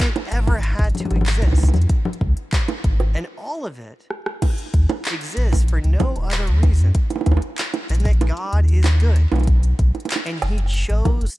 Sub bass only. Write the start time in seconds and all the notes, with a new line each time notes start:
0.32 G#1
0.79 G#1
1.10 G#1
1.42 C#2
1.74 F2
2.21 C#2
2.84 G#1
4.74 D#2
5.37 A#1
5.84 C#2
6.16 D#1
6.47 D#2
6.79 F#2
7.26 D#2
7.89 A#1
8.53 D#2
9.32 B1
9.79 B1
10.42 F#1
10.90 A1
11.21 F#1